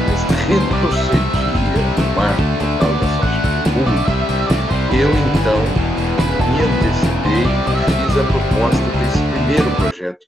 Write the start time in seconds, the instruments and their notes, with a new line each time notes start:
Already playing: lead electric guitar B4
0.07 fingered electric bass E1, overdriven electric guitar E2 B2, kick, open hi-hat, tambourine
0.19 tambourine
0.28 fingered electric bass E1, overdriven electric guitar E2 C#3, snare, open hi-hat, tambourine
0.50 fingered electric bass D2, overdriven electric guitar E2 B2, lead electric guitar C5, open hi-hat
0.60 tambourine
0.71 fingered electric bass C2, overdriven electric guitar C3 G3, lead electric guitar D5, kick, open hi-hat
0.91 fingered electric bass C2, overdriven electric guitar C3 G3, lead electric guitar E5, open hi-hat, tambourine
1.02 tambourine
1.12 fingered electric bass C2, overdriven electric guitar C3 A3, snare, open hi-hat, tambourine
1.33 fingered electric bass C2, overdriven electric guitar C3 G3, kick, open hi-hat, tambourine
1.44 tambourine
1.55 fingered electric bass G1, overdriven electric guitar C3 G3, kick, open hi-hat
1.65 tambourine
1.75 fingered electric bass C2, overdriven electric guitar C3 G3, kick, open hi-hat, tambourine
1.86 snare, tambourine
1.97 fingered electric bass C2, overdriven electric guitar C3 A3, snare, open hi-hat, tambourine
2.18 fingered electric bass A1, overdriven electric guitar C3 G3, open hi-hat
2.28 tambourine
2.39 fingered electric bass D2, overdriven electric guitar D3 A3, kick, open hi-hat
2.60 fingered electric bass D2, overdriven electric guitar D3 A3, open hi-hat, tambourine
2.71 tambourine
2.81 fingered electric bass D2, overdriven electric guitar D3 B3, lead electric guitar D5, snare, open hi-hat, tambourine
3.02 fingered electric bass D2, overdriven electric guitar D3 A3, kick, open hi-hat, tambourine
3.14 tambourine
3.22 fingered electric bass A1, overdriven electric guitar D3 A3, lead electric guitar F#5, kick, open hi-hat
3.35 tambourine
3.44 fingered electric bass D2, overdriven electric guitar D3 A3, kick, open hi-hat, tambourine
3.56 tambourine
3.65 fingered electric bass D2, overdriven electric guitar D3 B3, snare, open hi-hat, tambourine
3.86 fingered electric bass B1, overdriven electric guitar D3 A3, lead electric guitar D5, open hi-hat
3.97 tambourine
4.05 fingered electric bass C2, overdriven electric guitar C3 G3, lead electric guitar E5, kick, open hi-hat
4.29 fingered electric bass C2, overdriven electric guitar C3 G3, snare, open hi-hat, tambourine
4.47 fingered electric bass C2, overdriven electric guitar C3 A3, lead electric guitar D5, snare, open hi-hat, tambourine
4.60 tambourine
4.68 fingered electric bass C2, overdriven electric guitar C3, lead electric guitar C5, kick, open hi-hat, tambourine
4.72 overdriven electric guitar G3
4.82 tambourine
4.90 fingered electric bass G1, overdriven electric guitar G2 D3, lead electric guitar B4, kick, open hi-hat
5.13 fingered electric bass G1, overdriven electric guitar G2 D3, kick, open hi-hat, tambourine
5.24 snare
5.34 fingered electric bass G1, overdriven electric guitar G2 E3, snare, open hi-hat, tambourine
5.55 fingered electric bass F#1, overdriven electric guitar G2 D3, open hi-hat
5.66 tambourine
5.75 fingered electric bass E1, overdriven electric guitar E2 B2, tonewheel organ B3 E4 G4 B4, kick, open hi-hat
5.97 fingered electric bass E1, overdriven electric guitar E2 B2, open hi-hat, tambourine
6.09 tambourine
6.18 fingered electric bass E1, overdriven electric guitar E2 C#3, lead electric guitar B4, snare, open hi-hat, tambourine
6.39 fingered electric bass E1, overdriven electric guitar E2 B2, lead electric guitar A4, kick, open hi-hat, tambourine
6.52 tambourine
6.59 fingered electric bass B1, overdriven electric guitar E2 B2, lead electric guitar B4, kick, open hi-hat
6.72 tambourine
6.81 fingered electric bass E1, overdriven electric guitar E2 B2, kick, open hi-hat, tambourine
6.93 tambourine
7.02 fingered electric bass E1, overdriven electric guitar E2 C#3, snare, open hi-hat, tambourine
7.14 tambourine
7.24 fingered electric bass D2, overdriven electric guitar E2 B2, lead electric guitar C5, open hi-hat
7.35 tambourine
7.44 fingered electric bass C2, overdriven electric guitar C3 G3, tonewheel organ C4 E4, lead electric guitar D5, kick, open hi-hat
7.66 fingered electric bass C2, overdriven electric guitar C3 G3, lead electric guitar E5, open hi-hat, tambourine
7.77 tambourine
7.87 fingered electric bass C2, overdriven electric guitar C3 A3, snare, open hi-hat, tambourine
8.09 fingered electric bass C2, overdriven electric guitar C3 G3, lead electric guitar D5, kick, open hi-hat, tambourine
8.20 tambourine
8.30 fingered electric bass G1, overdriven electric guitar C3 G3, kick, open hi-hat
8.41 tambourine
8.51 fingered electric bass C2, overdriven electric guitar C3 G3, kick, open hi-hat, tambourine
8.61 snare, tambourine
8.72 fingered electric bass C2, overdriven electric guitar C3 A3, snare, open hi-hat, tambourine
8.83 tambourine
8.94 fingered electric bass C#2, overdriven electric guitar C3 G3, open hi-hat
9.04 tambourine
9.13 fingered electric bass D2, overdriven electric guitar D3 A3, tonewheel organ D4 F#4 A4 D5, kick, open hi-hat
9.36 fingered electric bass D2, overdriven electric guitar D3 A3, open hi-hat
9.47 tambourine
9.57 fingered electric bass D2, overdriven electric guitar D3 B3, lead electric guitar D5, snare, open hi-hat, tambourine
9.78 fingered electric bass D2, overdriven electric guitar D3 A3, lead electric guitar E5, kick, open hi-hat, tambourine